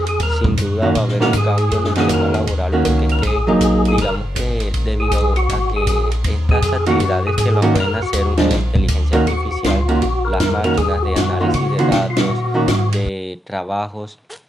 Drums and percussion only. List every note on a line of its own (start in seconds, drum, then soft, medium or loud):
0.07 ride soft
0.20 kick soft
0.20 ride medium
0.44 kick medium
0.57 kick soft
0.57 hi-hat pedal medium
0.57 ride medium
0.95 kick soft
0.95 ride medium
1.08 snare soft
1.21 snare soft
1.33 kick soft
1.33 hi-hat pedal medium
1.33 ride medium
1.58 ride soft
1.72 kick soft
1.72 ride medium
1.84 snare soft
1.95 snare soft
1.95 ride soft
2.09 kick soft
2.09 hi-hat pedal medium
2.09 ride medium
2.34 ride soft
2.47 kick soft
2.47 ride medium
2.85 kick soft
2.85 hi-hat pedal soft
2.85 ride medium
3.09 ride soft
3.23 kick soft
3.23 ride medium
3.61 kick soft
3.61 hi-hat pedal medium
3.61 ride medium
3.85 ride soft
3.98 kick soft
3.98 ride medium
4.36 kick soft
4.36 hi-hat pedal medium
4.36 ride medium
4.60 ride soft
4.74 kick soft
4.74 ride medium
5.11 kick soft
5.11 hi-hat pedal medium
5.11 ride medium
5.36 ride soft
5.49 kick soft
5.49 ride medium
5.87 kick soft
5.87 hi-hat pedal medium
5.87 ride medium
6.12 ride soft
6.24 kick soft
6.24 ride medium
6.49 kick soft
6.62 kick soft
6.62 hi-hat pedal medium
6.62 ride medium
6.86 ride soft
7.00 kick soft
7.00 ride medium
7.38 kick soft
7.38 hi-hat pedal medium
7.38 ride medium
7.62 ride soft
7.75 kick soft
7.75 ride medium
8.13 kick soft
8.13 hi-hat pedal medium
8.13 ride medium
8.38 snare medium
8.38 ride soft
8.51 kick soft
8.51 snare soft
8.51 ride medium
8.75 kick medium
8.88 kick soft
8.88 hi-hat pedal soft
8.88 ride medium
9.13 ride soft
9.27 kick soft
9.27 ride medium
9.64 kick soft
9.64 snare medium
9.64 hi-hat pedal medium
9.64 ride medium
9.89 ride soft
10.02 kick soft
10.02 ride medium
10.40 kick soft
10.40 snare medium
10.40 hi-hat pedal medium
10.40 ride medium
10.64 ride soft
10.77 kick soft
10.77 ride medium
11.16 kick soft
11.16 snare medium
11.16 hi-hat pedal soft
11.16 ride medium
11.54 kick soft
11.54 ride medium
11.79 ride soft
11.92 kick soft
11.92 snare medium
11.92 hi-hat pedal medium
11.92 ride medium
12.17 snare medium
12.17 ride medium
12.68 kick soft
12.68 snare medium
12.68 hi-hat pedal medium
12.68 ride medium
12.93 ride medium
13.06 kick soft